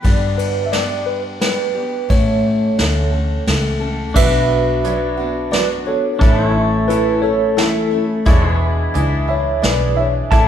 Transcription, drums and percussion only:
0.05 kick loud
0.05 ride medium
0.39 ride medium
0.73 snare medium
0.73 ride medium
1.41 snare medium
1.41 ride medium
2.10 kick loud
2.10 ride medium
2.79 snare medium
2.79 ride medium
3.47 snare medium
3.47 ride medium
4.16 kick loud
4.16 crash loud
4.84 closed hi-hat medium
5.53 snare medium
5.53 closed hi-hat medium
6.21 kick loud
6.21 closed hi-hat medium
6.90 closed hi-hat medium
7.58 snare medium
7.58 closed hi-hat medium
8.26 kick loud
8.26 closed hi-hat medium
8.95 closed hi-hat medium
9.63 snare medium
9.63 closed hi-hat medium
10.31 kick loud
10.31 closed hi-hat medium

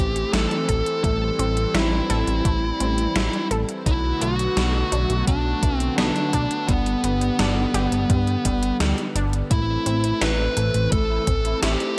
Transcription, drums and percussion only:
0.16 closed hi-hat soft
0.33 snare loud
0.33 closed hi-hat medium
0.51 closed hi-hat soft
0.69 kick medium
0.69 closed hi-hat medium
0.86 closed hi-hat soft
1.04 kick loud
1.04 closed hi-hat medium
1.39 closed hi-hat medium
1.57 closed hi-hat soft
1.75 snare loud
1.75 closed hi-hat medium
2.10 snare soft
2.10 closed hi-hat medium
2.27 closed hi-hat soft
2.45 kick loud
2.45 closed hi-hat medium
2.80 closed hi-hat medium
2.98 closed hi-hat soft
3.16 snare loud
3.16 closed hi-hat medium
3.33 closed hi-hat soft
3.51 closed hi-hat medium
3.69 closed hi-hat soft
3.86 kick loud
3.86 closed hi-hat medium
4.22 closed hi-hat medium
4.39 closed hi-hat soft
4.57 snare loud
4.57 closed hi-hat medium
4.92 closed hi-hat medium
5.10 closed hi-hat medium
5.27 kick loud
5.27 closed hi-hat medium
5.63 kick loud
5.63 closed hi-hat medium
5.80 closed hi-hat soft
5.98 snare loud
5.98 closed hi-hat medium
6.16 closed hi-hat soft
6.33 kick medium
6.33 closed hi-hat medium
6.51 closed hi-hat medium
6.69 kick loud
6.69 closed hi-hat medium
6.86 closed hi-hat soft
7.04 closed hi-hat medium
7.21 closed hi-hat medium
7.39 snare loud
7.39 closed hi-hat medium
7.74 snare soft
7.74 closed hi-hat medium
7.92 closed hi-hat medium
8.10 kick loud
8.10 closed hi-hat medium
8.27 closed hi-hat soft
8.45 kick medium
8.45 closed hi-hat medium
8.63 closed hi-hat medium
8.80 snare loud
8.80 closed hi-hat medium
8.98 closed hi-hat soft
9.16 closed hi-hat medium
9.33 closed hi-hat medium
9.51 kick loud
9.51 closed hi-hat medium
9.86 closed hi-hat medium
10.04 closed hi-hat medium
10.21 snare loud
10.21 closed hi-hat medium
10.57 closed hi-hat medium
10.74 closed hi-hat medium
10.92 kick loud
10.92 closed hi-hat medium
11.27 kick loud
11.27 closed hi-hat medium
11.45 closed hi-hat medium
11.63 snare loud
11.63 closed hi-hat medium
11.80 closed hi-hat soft

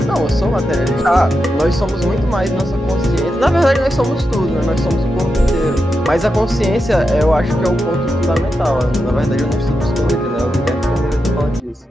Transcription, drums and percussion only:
0.00 low conga medium
0.00 cabasa medium
0.16 closed hi-hat soft
0.16 cabasa soft
0.29 kick loud
0.29 closed hi-hat medium
0.29 cabasa soft
0.45 low conga medium
0.59 cabasa medium
0.73 closed hi-hat soft
0.73 cabasa soft
0.87 closed hi-hat medium
0.87 low conga medium
0.87 cabasa soft
1.16 cabasa medium
1.31 closed hi-hat soft
1.31 low conga medium
1.31 cabasa soft
1.44 cross-stick medium
1.44 closed hi-hat medium
1.44 cabasa soft
1.60 closed hi-hat medium
1.73 kick loud
1.73 closed hi-hat soft
1.73 low conga medium
1.73 cabasa medium
1.89 closed hi-hat soft
1.89 cabasa soft
2.02 closed hi-hat medium
2.02 cabasa soft
2.18 kick loud
2.18 low conga medium
2.32 cabasa medium
2.47 closed hi-hat soft
2.47 cabasa soft
2.60 kick loud
2.60 closed hi-hat medium
2.60 low conga medium
2.60 cabasa soft
2.89 cabasa medium
3.04 closed hi-hat soft
3.04 low conga medium
3.04 cabasa soft
3.17 closed hi-hat medium
3.17 cabasa soft
3.46 low conga medium
3.46 cabasa medium
3.62 closed hi-hat soft
3.62 cabasa soft
3.75 kick loud
3.75 cross-stick medium
3.75 closed hi-hat medium
3.75 cabasa soft
3.91 closed hi-hat medium
3.91 low conga medium
4.04 closed hi-hat soft
4.04 cabasa medium
4.20 kick loud
4.20 closed hi-hat soft
4.20 cabasa soft
4.33 closed hi-hat medium
4.33 low conga medium
4.33 cabasa soft
4.63 cabasa medium
4.78 closed hi-hat soft
4.78 low conga medium
4.78 cabasa soft
4.91 kick loud
4.91 closed hi-hat medium
4.91 cabasa soft
5.20 closed hi-hat soft
5.20 low conga medium
5.20 cabasa medium
5.35 closed hi-hat medium
5.35 cabasa soft
5.48 closed hi-hat medium
5.48 cabasa soft
5.64 low conga medium
5.77 closed hi-hat soft
5.77 cabasa medium
5.92 closed hi-hat soft
5.92 cabasa soft
6.06 kick medium
6.06 cross-stick medium
6.06 closed hi-hat medium
6.06 low conga medium
6.06 cabasa soft
6.21 closed hi-hat medium
6.34 kick loud
6.34 closed hi-hat soft
6.34 cabasa medium
6.50 closed hi-hat soft
6.50 low conga medium
6.50 cabasa soft
6.64 closed hi-hat medium
6.64 cabasa soft
6.79 kick loud
6.92 low conga medium
6.92 cabasa medium
7.08 closed hi-hat soft
7.08 cabasa soft
7.21 kick loud
7.21 closed hi-hat medium
7.21 cabasa soft
7.50 tabla na medium
7.50 tabla tin soft
7.50 low conga medium
7.50 cabasa medium
7.65 closed hi-hat medium
7.65 tabla tin medium
7.65 cabasa soft
7.79 closed hi-hat medium
7.79 cabasa soft
7.94 low conga medium
8.08 tabla na soft
8.08 cabasa medium
8.23 closed hi-hat soft
8.23 tabla tin medium
8.23 cabasa soft
8.36 kick loud
8.36 cross-stick medium
8.36 closed hi-hat medium
8.36 low conga medium
8.36 cabasa soft
8.52 closed hi-hat medium
8.65 closed hi-hat soft
8.65 tabla na medium
8.65 cabasa medium
8.81 kick loud
8.81 closed hi-hat soft
8.81 tabla tin soft
8.81 low conga medium
8.81 cabasa soft
8.94 closed hi-hat medium
8.94 cabasa soft
9.10 tabla ge medium
9.23 low conga medium
9.23 cabasa medium
9.39 closed hi-hat soft
9.39 cabasa soft
9.52 kick loud
9.52 closed hi-hat medium
9.52 cabasa soft
9.67 low conga medium
9.81 tabla na medium
9.81 tabla tin soft
9.81 tabla ge medium
9.81 cabasa medium
9.96 closed hi-hat medium
9.96 tabla tin medium
9.96 cabasa soft
10.10 closed hi-hat medium
10.10 low conga medium
10.10 cabasa soft
10.38 tabla na soft
10.38 cabasa medium
10.54 closed hi-hat soft
10.54 tabla tin medium
10.54 low conga medium
10.54 tabla ge medium
10.54 cabasa soft
10.67 cross-stick medium
10.67 closed hi-hat medium
10.67 cabasa soft
10.83 closed hi-hat medium
10.83 tabla na medium
10.96 kick loud
10.96 closed hi-hat soft
10.96 low conga medium
10.96 cabasa medium
11.12 closed hi-hat soft
11.12 cabasa soft
11.25 closed hi-hat medium
11.25 cabasa soft
11.40 kick loud
11.40 low conga medium
11.55 cabasa medium

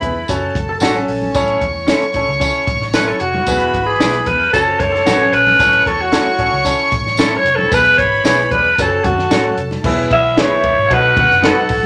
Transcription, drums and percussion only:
0.01 kick medium
0.01 closed hi-hat medium
0.01 muted conga soft
0.28 kick medium
0.28 closed hi-hat medium
0.28 tambourine medium
0.55 kick loud
0.55 closed hi-hat medium
0.55 muted conga soft
0.80 snare loud
0.80 closed hi-hat medium
0.80 tambourine medium
0.80 high conga medium
1.08 open hi-hat medium
1.22 high conga medium
1.34 kick loud
1.34 closed hi-hat medium
1.34 tambourine medium
1.34 muted conga medium
1.48 closed hi-hat soft
1.61 kick medium
1.61 closed hi-hat medium
1.61 muted conga soft
1.88 snare loud
1.88 closed hi-hat medium
1.88 tambourine medium
1.88 high conga medium
2.02 closed hi-hat medium
2.14 kick medium
2.14 closed hi-hat medium
2.14 muted conga soft
2.41 kick medium
2.41 closed hi-hat medium
2.41 tambourine medium
2.67 kick loud
2.67 closed hi-hat medium
2.67 muted conga medium
2.82 snare soft
2.93 snare loud
2.93 closed hi-hat medium
2.93 tambourine medium
2.93 high conga medium
3.20 closed hi-hat medium
3.34 high conga medium
3.46 kick loud
3.46 closed hi-hat medium
3.46 tambourine medium
3.46 muted conga soft
3.60 closed hi-hat soft
3.74 kick medium
3.74 closed hi-hat medium
3.74 muted conga soft
4.00 snare loud
4.00 closed hi-hat loud
4.00 tambourine medium
4.00 high conga medium
4.13 closed hi-hat medium
4.26 kick medium
4.26 closed hi-hat medium
4.26 muted conga soft
4.54 kick medium
4.54 closed hi-hat medium
4.54 tambourine medium
4.80 kick loud
4.80 closed hi-hat medium
4.80 muted conga soft
4.95 snare soft
5.07 snare loud
5.07 closed hi-hat medium
5.07 tambourine medium
5.07 high conga medium
5.33 closed hi-hat medium
5.47 high conga medium
5.59 kick loud
5.59 closed hi-hat medium
5.59 tambourine medium
5.59 muted conga medium
5.73 closed hi-hat medium
5.86 kick medium
5.86 closed hi-hat medium
6.12 snare loud
6.12 closed hi-hat medium
6.12 tambourine medium
6.12 high conga medium
6.39 kick medium
6.39 closed hi-hat medium
6.39 muted conga soft
6.65 kick medium
6.65 closed hi-hat loud
6.65 tambourine medium
6.92 kick loud
6.92 closed hi-hat medium
6.92 muted conga soft
7.07 snare soft
7.17 snare loud
7.17 closed hi-hat medium
7.17 tambourine loud
7.17 high conga medium
7.46 closed hi-hat medium
7.58 high conga medium
7.72 kick loud
7.72 closed hi-hat medium
7.72 tambourine medium
7.72 muted conga soft
7.85 closed hi-hat soft
7.98 kick medium
7.98 closed hi-hat medium
7.98 muted conga soft
8.25 snare loud
8.25 closed hi-hat loud
8.25 tambourine medium
8.25 high conga medium
8.51 kick medium
8.51 closed hi-hat medium
8.51 muted conga soft
8.78 kick medium
8.78 closed hi-hat loud
8.78 tambourine medium
9.04 kick loud
9.04 closed hi-hat medium
9.04 muted conga medium
9.04 low conga medium
9.18 snare soft
9.31 snare loud
9.31 closed hi-hat medium
9.31 tambourine medium
9.31 high conga medium
9.58 closed hi-hat medium
9.71 snare soft
9.71 high conga medium
9.84 kick loud
9.84 crash loud
9.84 muted conga medium
10.11 kick loud
10.11 ride medium
10.37 snare loud
10.37 ride medium
10.37 high conga medium
10.64 kick medium
10.64 ride medium
10.64 muted conga medium
10.91 kick loud
10.91 ride medium
11.17 kick loud
11.17 ride medium
11.17 muted conga medium
11.17 low conga medium
11.31 snare soft
11.43 snare loud
11.43 ride medium
11.43 high conga medium
11.69 kick medium
11.69 open hi-hat medium
11.69 ride medium

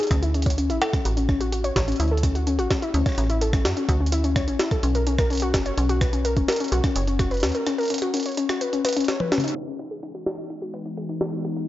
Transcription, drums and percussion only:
0.03 closed hi-hat soft
0.07 kick loud
0.07 cross-stick medium
0.07 closed hi-hat soft
0.11 closed hi-hat medium
0.23 closed hi-hat soft
0.34 closed hi-hat soft
0.42 kick loud
0.42 cross-stick soft
0.42 closed hi-hat medium
0.46 closed hi-hat soft
0.50 closed hi-hat medium
0.58 closed hi-hat medium
0.70 closed hi-hat soft
0.82 snare loud
0.82 closed hi-hat medium
0.93 kick loud
0.93 cross-stick medium
0.93 closed hi-hat soft
1.05 closed hi-hat medium
1.17 closed hi-hat soft
1.29 kick loud
1.29 cross-stick soft
1.41 closed hi-hat soft
1.52 closed hi-hat medium
1.64 closed hi-hat soft
1.76 kick loud
1.76 cross-stick medium
1.76 snare loud
1.76 closed hi-hat medium
1.88 closed hi-hat soft
1.92 closed hi-hat soft
1.96 closed hi-hat soft
2.00 closed hi-hat medium
2.04 closed hi-hat soft
2.08 closed hi-hat soft
2.17 closed hi-hat soft
2.23 kick loud
2.23 cross-stick soft
2.23 closed hi-hat medium
2.35 closed hi-hat soft
2.47 closed hi-hat medium
2.59 closed hi-hat soft
2.71 kick loud
2.71 cross-stick medium
2.71 snare loud
2.71 closed hi-hat medium
2.82 closed hi-hat soft
2.94 closed hi-hat medium
3.06 kick loud
3.06 cross-stick soft
3.06 closed hi-hat soft
3.09 cross-stick soft
3.12 cross-stick soft
3.15 cross-stick soft
3.18 cross-stick soft
3.18 closed hi-hat medium
3.21 cross-stick soft
3.24 cross-stick soft
3.27 cross-stick soft
3.27 closed hi-hat soft
3.41 closed hi-hat medium
3.53 kick loud
3.53 cross-stick medium
3.53 closed hi-hat soft
3.65 snare loud
3.65 closed hi-hat medium
3.77 closed hi-hat soft
3.89 kick loud
3.89 cross-stick soft
3.89 closed hi-hat medium
4.06 closed hi-hat soft
4.12 closed hi-hat medium
4.24 closed hi-hat soft
4.36 kick loud
4.36 cross-stick medium
4.36 closed hi-hat medium
4.48 closed hi-hat soft
4.59 snare loud
4.59 closed hi-hat medium
4.71 kick loud
4.71 cross-stick medium
4.71 closed hi-hat soft
4.83 closed hi-hat medium
4.95 closed hi-hat soft
5.07 closed hi-hat medium
5.18 kick loud
5.18 cross-stick medium
5.18 closed hi-hat soft
5.30 closed hi-hat soft
5.33 closed hi-hat soft
5.35 closed hi-hat soft
5.37 closed hi-hat soft
5.40 closed hi-hat medium
5.42 closed hi-hat soft
5.54 kick loud
5.54 cross-stick medium
5.54 snare loud
5.54 closed hi-hat medium
5.66 closed hi-hat soft
5.78 closed hi-hat medium
5.89 closed hi-hat soft
6.01 kick loud
6.01 cross-stick medium
6.01 closed hi-hat medium
6.13 closed hi-hat soft
6.25 closed hi-hat medium
6.37 kick loud
6.37 closed hi-hat soft
6.48 snare loud
6.48 closed hi-hat medium
6.52 closed hi-hat medium
6.56 closed hi-hat medium
6.60 closed hi-hat soft
6.64 closed hi-hat soft
6.68 closed hi-hat soft
6.72 closed hi-hat medium
6.84 kick loud
6.84 cross-stick medium
6.84 closed hi-hat soft
6.96 closed hi-hat medium
7.07 closed hi-hat soft
7.19 kick medium
7.19 cross-stick medium
7.19 closed hi-hat medium
7.31 closed hi-hat soft
7.34 closed hi-hat soft
7.37 closed hi-hat soft
7.40 snare loud
7.40 closed hi-hat soft
7.43 closed hi-hat medium
7.46 closed hi-hat soft
7.49 closed hi-hat soft
7.52 closed hi-hat soft
7.55 closed hi-hat soft
7.67 cross-stick medium
7.67 closed hi-hat medium
7.78 closed hi-hat soft
7.81 closed hi-hat soft
7.83 closed hi-hat soft
7.85 closed hi-hat soft
7.88 closed hi-hat soft
7.90 closed hi-hat medium
7.94 closed hi-hat medium
7.98 cross-stick medium
7.98 closed hi-hat medium
8.02 closed hi-hat soft
8.14 closed hi-hat medium
8.17 closed hi-hat medium
8.20 closed hi-hat soft
8.23 closed hi-hat soft
8.26 closed hi-hat soft
8.29 closed hi-hat soft
8.32 closed hi-hat soft
8.35 closed hi-hat soft
8.37 closed hi-hat medium
8.49 cross-stick medium
8.49 closed hi-hat soft
8.61 closed hi-hat medium
8.73 closed hi-hat soft
8.85 cross-stick medium
8.85 closed hi-hat medium
8.89 closed hi-hat medium
8.93 closed hi-hat medium
8.97 closed hi-hat soft
9.00 closed hi-hat soft
9.04 snare medium
9.04 closed hi-hat soft
9.08 closed hi-hat medium
9.20 high tom medium
9.32 snare medium
9.32 closed hi-hat soft
9.38 closed hi-hat medium
9.38 mid tom medium
9.44 closed hi-hat soft
9.48 closed hi-hat medium
9.56 closed hi-hat medium
9.67 closed hi-hat soft
9.79 closed hi-hat medium
9.91 closed hi-hat soft
10.03 closed hi-hat medium
10.15 closed hi-hat soft
10.26 snare loud
10.26 closed hi-hat medium
10.29 closed hi-hat medium
10.31 closed hi-hat medium
10.34 closed hi-hat soft
10.36 closed hi-hat soft
10.38 closed hi-hat soft
10.50 closed hi-hat medium
10.62 closed hi-hat soft
10.74 closed hi-hat medium
10.85 closed hi-hat soft
10.97 closed hi-hat medium
11.09 closed hi-hat soft
11.21 snare loud
11.21 closed hi-hat medium
11.33 closed hi-hat soft
11.37 closed hi-hat soft
11.41 closed hi-hat soft
11.45 closed hi-hat medium
11.56 closed hi-hat soft

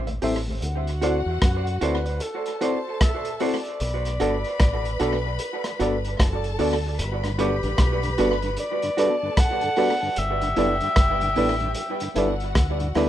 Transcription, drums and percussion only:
0.07 closed hi-hat soft
0.22 open hi-hat medium
0.62 closed hi-hat medium
0.87 closed hi-hat soft
1.02 closed hi-hat medium
1.42 kick loud
1.42 cross-stick loud
1.42 closed hi-hat medium
1.67 closed hi-hat soft
1.81 closed hi-hat medium
2.06 closed hi-hat soft
2.20 closed hi-hat loud
2.46 closed hi-hat medium
2.61 closed hi-hat medium
3.01 kick loud
3.01 cross-stick loud
3.01 closed hi-hat loud
3.25 closed hi-hat soft
3.40 open hi-hat medium
3.65 closed hi-hat soft
3.80 closed hi-hat medium
4.05 closed hi-hat medium
4.20 closed hi-hat medium
4.44 closed hi-hat soft
4.60 kick loud
4.60 cross-stick loud
4.60 closed hi-hat medium
4.85 closed hi-hat soft
5.00 closed hi-hat medium
5.39 closed hi-hat medium
5.64 cross-stick medium
5.64 closed hi-hat medium
5.80 closed hi-hat medium
6.04 closed hi-hat soft
6.20 kick loud
6.20 cross-stick loud
6.20 closed hi-hat loud
6.44 closed hi-hat medium
6.59 open hi-hat medium
6.99 closed hi-hat loud
7.24 cross-stick medium
7.24 closed hi-hat soft
7.39 closed hi-hat medium
7.63 closed hi-hat soft
7.78 kick loud
7.78 cross-stick loud
7.78 closed hi-hat medium
8.03 closed hi-hat soft
8.18 closed hi-hat medium
8.42 closed hi-hat soft
8.57 closed hi-hat loud
8.82 closed hi-hat medium
8.98 closed hi-hat medium
9.37 kick loud
9.37 cross-stick loud
9.37 closed hi-hat loud
9.61 closed hi-hat soft
9.76 open hi-hat medium
10.16 closed hi-hat medium
10.41 closed hi-hat soft
10.56 closed hi-hat medium
10.80 closed hi-hat soft
10.96 kick loud
10.96 cross-stick loud
10.96 closed hi-hat medium
11.21 closed hi-hat soft
11.36 open hi-hat medium
11.60 closed hi-hat soft
11.75 closed hi-hat medium
12.00 closed hi-hat medium
12.16 closed hi-hat medium
12.40 closed hi-hat soft
12.55 kick loud
12.55 cross-stick loud
12.55 closed hi-hat loud
12.80 closed hi-hat medium
12.95 cross-stick medium
12.95 open hi-hat medium

